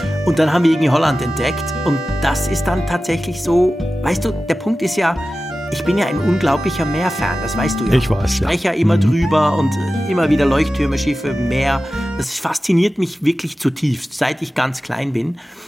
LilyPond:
<<
  \new Staff \with { instrumentName = "Harmonica" } { \time 12/8 \key g \mixolydian \tempo 4. = 59 d''8 bes'8 d''8 g'2. r4. | r4. bes''16 g''16 f''16 d''16 bes'16 g'16 f'8 g'2~ g'8~ | g'8 r4 bes''4 g''8 d''8 cis''8 c''8 d''8 c''8 bes'8 | }
  \new Staff \with { instrumentName = "Steel-string acoustic guitar" } { \time 12/8 \key g \mixolydian << { d'4 f'4 d'8 b8 d'4 f'4 d'8 b8 | d'4 f'4 d'8 b8 d'4 f'2 | c'4 e'4 c'8 bes8 c'4 e'4 c'8 bes8 | } \\ { g,4 r8 d4 r8 g,4 r8 d4 r8 | g,4 r8 d4 r8 g,4 r8 g,8 a,8 b,8 | c4 r8 e4 r8 c4 r8 e4 r8 | } >> }
  \new Staff \with { instrumentName = "Upright bass" } { \clef bass \time 12/8 \key g \mixolydian g,,8 r4 d,4. g,,4. g,,4 g,,8 | g,,8 r4 d,4. g,,4. g,,4 g,,8 | c,8 r4 g,4. c,4. c,4 c,8 | }
>>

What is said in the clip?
Und dann haben wir irgendwie Holland entdeckt. Und das ist dann tatsächlich so, weißt du, der Punkt ist ja, ich bin ja ein unglaublicher Meerfan, das weißt du ja. Ich weiß, ja. Ich spreche ja immer mhm. drüber und äh, immer wieder Leuchttürme, Schiffe, Meer. Das fasziniert mich wirklich zutiefst, seit ich ganz klein bin.